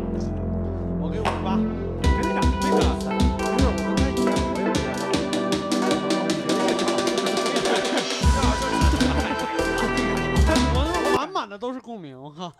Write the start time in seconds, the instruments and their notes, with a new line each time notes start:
Already playing: detuned saw bass F1, grand piano G3 A3 C4 E4
1.26 clap, swell
2.02 grand piano G3 C4, supersaw synth E4 A4 B4 C5 G5, clean electric guitar B4, kick, snare, closed hi-hat, riser
2.06 grand piano E4
2.23 clean electric guitar B4, closed hi-hat
2.42 kick, snare, closed hi-hat
2.53 clean electric guitar B4
2.60 grand piano G3 C4 E4, open hi-hat
2.67 closed hi-hat
2.72 supersaw synth E4 A4 B4 C5 G5, closed hi-hat
2.77 closed hi-hat
2.81 kick, snare, closed hi-hat
3.01 closed hi-hat
3.11 clean electric guitar A4
3.20 kick, snare, closed hi-hat
3.39 supersaw synth E4 A4 B4 C5 G5, clean electric guitar G4, closed hi-hat
3.43 closed hi-hat
3.46 closed hi-hat
3.57 grand piano G3 C4 E4, supersaw synth E4 A4 B4 C5 B5, kick, snare, closed hi-hat
3.69 clean electric guitar G4
3.78 closed hi-hat
3.97 clean electric guitar G4, kick, snare, closed hi-hat
4.15 grand piano G3 B3 C4 E4, open hi-hat
4.22 closed hi-hat
4.27 supersaw synth E4 A4 B4 C5 E5, clean electric guitar E4, closed hi-hat
4.32 closed hi-hat
4.36 kick, snare, closed hi-hat
4.55 clean electric guitar A4, closed hi-hat
4.66 supersaw synth E4 A4 B4 C5 A5
4.75 clean electric guitar G4, kick, snare, closed hi-hat
4.85 supersaw synth E4 G4 B4 D5 A5
4.94 closed hi-hat
4.98 closed hi-hat
5.01 closed hi-hat
5.12 grand piano G3 B3 D4 E4, supersaw synth E4 G4 B4 D5 G5, clean electric guitar D5, kick, snare, closed hi-hat
5.33 clean electric guitar D5, snare, closed hi-hat
5.52 kick, snare, closed hi-hat
5.62 clean electric guitar D5
5.70 grand piano G3 B3 D4 E4, snare, open hi-hat
5.77 closed hi-hat
5.82 supersaw synth E4 G4 B4 D5 G5, closed hi-hat
5.86 grand piano G3 B3, closed hi-hat
5.91 grand piano D4 E4, supersaw synth E4 G4 D5 G5, clean electric guitar D5, kick, snare, closed hi-hat
6.10 clean electric guitar D5, snare, closed hi-hat
6.30 kick, snare, closed hi-hat
6.40 clean electric guitar D5
6.47 grand piano G3 B3 D4 E4, snare, closed hi-hat
6.52 closed hi-hat
6.56 supersaw synth E4 G4 B4 D5 G5, closed hi-hat
6.66 grand piano G3 B3 D4, supersaw synth G4 G5, clean electric guitar D5, kick, snare, closed hi-hat
6.70 grand piano E4
6.79 snare
6.88 clean electric guitar D5, snare, closed hi-hat
6.98 snare
7.05 grand piano G3 B3 D4 E4, supersaw synth E4 G4 B4 D5 G5, clean electric guitar D5, kick, snare, closed hi-hat
7.18 snare
7.26 clean electric guitar D5, snare, open hi-hat
7.32 closed hi-hat
7.37 snare, closed hi-hat
7.41 grand piano G3 B3, closed hi-hat
7.46 grand piano D4 E4, supersaw synth E4 G4 B4 D5 G5, clean electric guitar D5, kick, snare, closed hi-hat, reverse cymbal
7.56 snare
7.63 grand piano G3 B3 D4 E4, supersaw synth E4 G4 B4 D5 G5, clean electric guitar D5, snare, closed hi-hat
7.76 snare
7.85 snare
7.97 snare
8.10 snare
8.23 detuned saw bass A1, supersaw synth E4 A4 B4 C5 G5, clean electric guitar B4, digital synth lead G6, kick, closed hi-hat, crash, downlifter
8.43 clean electric guitar B4, kick, snare, closed hi-hat
8.62 closed hi-hat
8.72 clean electric guitar B4
8.81 detuned saw bass D2, kick, open hi-hat
8.86 closed hi-hat
8.92 supersaw synth E4 A4 B4 C5 G5, digital synth lead G6, closed hi-hat
8.96 closed hi-hat
9.00 snare, closed hi-hat
9.20 closed hi-hat
9.30 clean electric guitar A4
9.39 closed hi-hat
9.59 detuned saw bass E1, supersaw synth E4 A4 B4 C5 G5, clean electric guitar G4, digital synth lead G6, closed hi-hat
9.62 closed hi-hat
9.65 closed hi-hat
9.78 supersaw synth E4 A4 B4 C5 B5, digital synth lead B6, closed hi-hat
9.89 clean electric guitar G4
9.97 snare, closed hi-hat
10.17 clean electric guitar G4, closed hi-hat
10.36 detuned saw bass D2, kick, open hi-hat
10.41 closed hi-hat
10.46 supersaw synth E4 A4 B4 C5 E5, clean electric guitar E4, digital synth lead E6, closed hi-hat
10.51 closed hi-hat
10.56 snare, closed hi-hat
10.75 clean electric guitar A4, kick, closed hi-hat
10.85 supersaw synth E4 A4 B4 C5 A5, digital synth lead A6
10.94 clean electric guitar G4, closed hi-hat
11.05 supersaw synth E4 G4 B4 D5 A5, digital synth lead A6